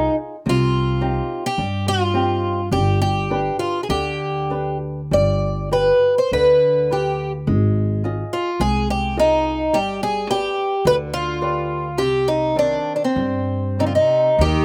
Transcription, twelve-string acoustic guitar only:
Already playing: D#4
0.49 F4
1.46 G4
1.88 F4
2.72 G4
3.02 G4
3.59 F4
3.83 G#4
3.90 G4
5.13 D5
5.73 B4
6.18 C5
6.33 B4
6.93 G4
8.33 F4
8.61 G#4
8.90 G4
9.19 D#4
9.74 G4
10.03 G#4
10.31 G4
10.87 B4
11.14 F4
11.98 G4
12.28 D#4
12.59 D4
12.96 D4
13.04 C4
13.80 D#4
13.86 F4
13.95 D#4
14.41 G4

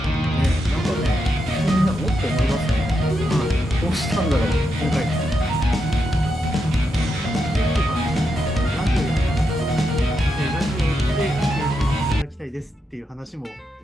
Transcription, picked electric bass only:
0.04 D#2
0.45 D#1
0.54 D#1
0.65 F#1
0.74 D#1
0.95 D#1
1.06 D#1
1.26 C#2
1.35 D#1
1.46 D#1
1.57 D#1
1.67 D#1
1.77 D#1
1.87 D#1
1.97 D#1
2.08 D#1
2.17 F#1
2.27 D#1
2.38 B1
2.47 D#1
2.58 D#1
2.69 D#1
2.79 D#1
2.90 D#1
2.98 D#1
3.19 D#1
3.29 D#1
3.39 D#1
3.50 B1
3.60 D#1
3.70 D#1
3.80 D#1
3.91 F#1
4.00 D#1
4.21 D#1
4.31 D#1
4.52 C#2
4.61 D#1
4.70 D#1
4.80 D#1
4.90 D#1
5.01 D#1
5.10 D#1
5.21 D#1
5.32 D#1
5.40 F#1
5.50 D#1
5.62 B1
5.70 D#1
5.81 D#1
5.92 D#1
6.02 D#1
6.13 D#1
6.23 D#1
6.43 D#1
6.53 D#1
6.63 D#1
6.74 B1
6.83 D#1
6.94 D#1
7.04 D#1
7.14 F#1
7.24 D#1
7.44 D#1
7.55 D#1
7.75 C#2
7.85 D#1
7.95 D#1
8.05 D#1
8.15 D#1
8.25 D#1
8.35 D#1
8.46 D#1
8.56 D#1
8.67 F#1
8.77 D#1
8.87 B1
8.97 D#1
9.08 D#1
9.16 D#1
9.27 D#1
9.38 D#1
9.48 D#1
9.68 D#1
9.78 D#1
9.87 D#1
9.98 B1
10.08 D#1
10.18 C#2
10.28 C#2
10.37 D#2
10.47 C#2
10.67 C#2
10.79 C#2
11.00 B2
11.08 C#2
11.19 C#2
11.29 C#2
11.39 C#2
11.50 C#2
11.61 C#2
11.70 C#2
11.81 C#2
11.89 D#2
12.01 C#2
12.12 G#2

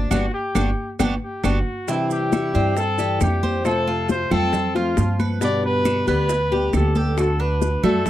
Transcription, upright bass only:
0.11 G1
0.55 G1
1.00 G1
1.44 G1
2.55 G2
3.21 F2
4.32 F2
4.98 G2
6.08 D2
6.74 D2
7.84 F#2

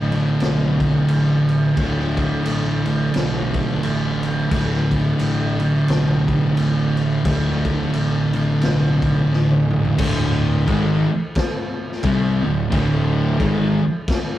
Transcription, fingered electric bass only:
Already playing: A1
0.41 B1
1.09 A1
1.77 D1
2.47 A1
3.16 B1
3.85 A1
4.52 D1
5.19 A1
5.88 B1
6.57 A1
7.25 D1
7.94 A1
8.63 B1
9.32 A1
10.00 D1
10.68 G#1
12.04 C2
12.44 D1
12.72 D1
13.40 G#1

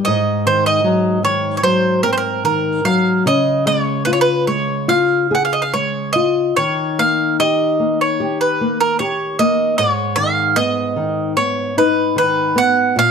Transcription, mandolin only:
0.05 D#5
0.47 C5
0.66 D#5
1.25 C#5
1.57 C#5
1.63 C5
2.03 A#4
2.13 C5
2.18 A#4
2.45 A#4
2.85 F5
3.27 D#5
3.67 C#5
4.05 B4
4.13 C#5
4.21 B4
4.47 C#5
4.89 F5
5.35 F#5
5.45 F5
5.53 D#5
5.62 F5
5.74 C#5
6.13 D#5
6.57 C#5
6.99 F5
7.40 D#5
8.01 C#5
8.41 B4
8.80 A#4
8.99 C#5
9.39 D#5
9.78 C#5
10.16 F5
10.56 D#5
11.37 C#5
11.78 B4
12.18 B4
12.58 F#5
12.99 F5

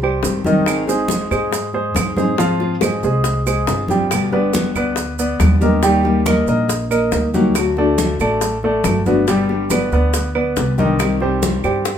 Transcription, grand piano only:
0.03 G3 G4 C5
0.46 D#3 D#4 D#5
0.88 G#3 G#4 C5
1.31 G#3 G#4 C5
1.74 G#3 G#4 C5
2.17 G#3 G#4 C5
2.38 F3 F4 F5
2.82 G#3 G#4 C5
3.04 G#3 G#4 C5
3.46 G#3 G#4 C5
3.90 G3 G4 G5
4.33 B3 B4 D5
4.76 B3 B4 D5
5.19 B3 B4 D5
5.62 A#3 A#4 D#5
5.83 G3 G4 G5
6.27 A#3 A#4 D#5
6.48 A#3 A#4 D#5
6.91 A#3 A#4 D#5
7.34 F#3 F#4 F#5
7.78 A3 A4 D5
8.21 A3 A4 D5
8.64 A3 A4 D5
9.06 B3 B4 D5
9.28 G3 G4 G5
9.71 B3 B4 D5
9.93 B3 B4 D5
10.35 B3 B4 D5
10.78 D#3 D#4 D#5
11.21 G3 G4 C5
11.64 G3 G4 C5

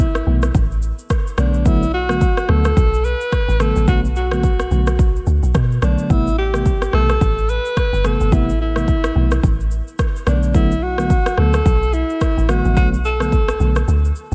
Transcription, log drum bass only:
Already playing: A1
0.27 B1
0.55 A1
1.38 B1
2.49 D2
2.77 B1
3.48 A1
3.76 A1
3.88 B1
4.71 B1
5.27 D2
5.43 B1
5.55 B2
5.82 B1
6.10 A1
6.93 B1
7.21 A1
7.93 G1
8.21 G1
8.32 A1
9.16 B1
9.43 A1
10.27 B1
11.38 D2
11.66 B1
12.37 A1
12.65 A1
12.77 B1
13.60 B1
13.88 D2

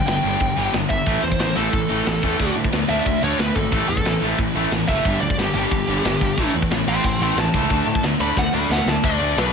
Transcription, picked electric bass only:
0.07 G1
0.24 G1
0.41 G1
0.57 G1
0.74 G1
0.90 G1
1.07 A1
1.23 E2
1.40 A1
1.57 A1
1.73 A1
1.90 A1
2.07 A1
2.23 E2
2.40 D2
2.56 A2
2.73 D2
2.89 D2
3.06 D2
3.22 D2
3.39 D2
3.56 G#1
3.72 A1
3.89 E2
4.05 A1
4.22 A1
4.39 A1
4.55 A1
4.71 A1
4.89 F#1
5.05 G1
5.21 D2
5.38 G1
5.54 G1
5.72 G1
5.88 G1
6.05 G1
6.22 G1
6.38 A1
6.54 E2
6.71 A1
6.87 A1
7.04 A1
7.20 A1
7.36 A1
7.54 C#2
7.70 D2
7.87 A2
8.03 D2
8.20 D2
8.37 D2
8.53 D2
8.70 D2
8.86 D2
9.04 D2
9.20 D2
9.37 B1

